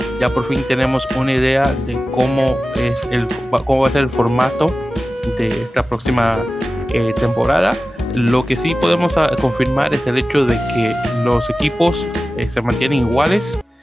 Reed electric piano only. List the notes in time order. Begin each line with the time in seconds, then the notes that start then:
Already playing: B3 D#4 F#4 A#4
1.64 B3 C#4 F#4 G#4
1.93 B3 C#4 F#4 B4
2.06 B3 C#4 F4 G#4
2.14 F#4
3.85 B3 C#4 F#4 G#4
4.12 B3 C#4 F#4 G#4
4.27 B3 C#4 F#4 G#4
6.05 A#3 C#4 F4 F#4
6.33 A#3 C#4 F4 F#4
6.47 A#3 C#4 F4 G#4
7.98 G#3 B3 D#4 F#4
8.05 C4
8.54 G#3 C4 D#4 G#4
8.68 G#3 C4 D#4 G#4
10.48 F#3 B3 D4 F#4
11.86 F#3 B3 D#4 G#4
12.70 F#3 B3 D#4 G#4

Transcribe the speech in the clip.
ya por fin tenemos una idea de cómo es el cómo va a ser el formato de esta próxima eh, temporada. Lo que sí podemos ah, confirmar es el hecho de que los equipos eh, se mantienen iguales,